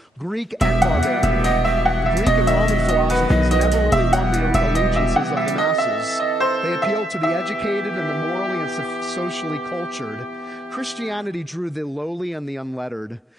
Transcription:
0.61 E1 B2 E3 B3 G4 E5, closed hi-hat
0.82 E3 F#5, closed hi-hat
0.93 E2
1.02 G3, closed hi-hat
1.23 E1 B3 E5, closed hi-hat
1.44 D#5 F#5, closed hi-hat
1.64 B2 E5
1.85 E3 F#5
2.06 G3 E5
2.17 closed hi-hat
2.26 E1 B2 D#3 F#4 D#5, closed hi-hat
2.47 D#3 E5, closed hi-hat
2.68 F#3, closed hi-hat
2.89 B3 D#5, closed hi-hat
3.09 B4 F#5, closed hi-hat
3.30 B1 B2 D#5
3.51 D#3 B4 D#5, closed hi-hat
3.61 closed hi-hat
3.71 F#3 D#5, closed hi-hat
3.92 E1 B2 E3 G4 E5, closed hi-hat
4.13 E3 F#5, closed hi-hat
4.34 G3, closed hi-hat
4.54 E1 B3 E5, closed hi-hat
4.75 D#5, closed hi-hat
4.96 B2 E5
5.16 E3 F#5
5.37 G3 E5
5.48 closed hi-hat
5.58 E3 C4 A4 D#5
5.78 E5
6.20 D#5
6.40 C5
6.82 E5
7.23 E3 B3 G4 E5

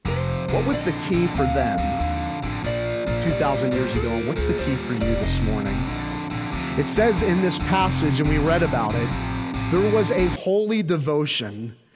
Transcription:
0.05 F1 F2 C3 C5
0.48 F1 F2 C3
0.57 A#4
0.69 A#1 F2 D3
0.74 D#5
1.13 A#1 F2 D3
1.35 D2 F2 C3 F5
1.78 D2 F2 C3
1.99 D#2 F2 D3
2.42 A1 F2 D3
2.64 A#1 A#2 F3 D5
3.07 A#1 A#2 F3
3.28 A#1 A#2 G3 D5
3.71 A#1 A#2 G3 C5
3.92 D2 A#2 F3 A#4
4.36 D2 A#2 F3
4.41 G#4
4.57 D2 A#2 G3 C5
5.00 E1 A#2 G3 D5
5.22 F1 F2 C3 D#5
5.65 F1 F2 C3
5.87 A#1 F2 D3
6.30 A#1 F2 D3
6.51 D2 F2 C3
6.96 D2 F2 C3
7.16 D#2 F2 D3
7.60 D#2 F2 D3
7.81 F1 F2 C3
8.24 F1 F2 C3
8.46 F1 F2 D3
8.89 F1 F2 D3
9.11 A1 F2 C3
9.54 A1 F2 C3
9.75 A1 F2 D3
10.18 A1 F2 D3

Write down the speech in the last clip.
What was the key for them 2,000 years ago, and what's the key for you this morning? It says in this passage, and we read about it, there was a holy devotion.